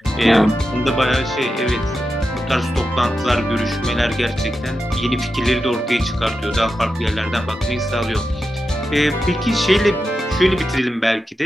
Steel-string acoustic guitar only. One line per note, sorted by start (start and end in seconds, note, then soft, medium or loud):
0.00 1.13 A2 medium
0.05 2.21 D3 medium
0.05 0.33 C4 medium
0.33 0.59 C4 medium
0.60 1.13 C4 medium
0.86 2.19 A3 medium
1.14 2.21 C4 medium
1.40 1.67 A2 medium
1.68 1.94 C3 medium
1.94 2.20 B2 medium
2.20 3.29 A2 medium
2.20 2.48 C4 medium
2.48 2.75 C4 medium
2.75 3.28 C4 medium
3.02 3.27 A3 medium
3.28 4.36 G3 medium
3.28 3.56 C4 medium
3.57 3.82 C4 medium
3.83 4.09 C4 medium
4.09 4.37 C4 medium
4.36 6.53 D3 medium
4.36 5.18 A3 medium
4.36 4.91 C4 medium
4.36 4.62 F4 medium
4.36 6.24 C5 medium
4.63 5.45 F4 medium
4.92 7.08 C4 medium
5.19 6.51 A3 medium
5.47 6.51 F4 medium
5.71 6.50 A2 medium
6.24 6.51 C5 medium
6.51 7.60 A2 medium
6.51 7.57 B4 medium
6.80 7.61 E4 medium
7.08 8.41 C4 medium
7.35 7.59 A3 medium
7.62 8.69 G3 medium
7.62 7.89 C5 medium
7.89 8.71 C5 medium
8.15 8.66 G4 medium
8.41 8.70 C4 medium
8.68 10.78 D3 medium
8.68 9.48 A3 medium
8.68 9.21 C4 medium
8.68 8.95 F4 medium
8.96 9.75 F4 medium
9.21 10.78 C4 medium
9.49 10.78 A3 medium
9.76 10.78 F4 medium
10.02 10.78 A2 medium
10.57 10.78 A4 medium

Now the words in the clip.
E, Bunda bayağı şey evet bu tarz toplantılar, görüşmeler gerçekten yeni fikirleri de ortaya çıkartıyor. Daha farklı yerlerden bakmayı sağlıyor. E, peki şeyle şöyle bitirelim belki de.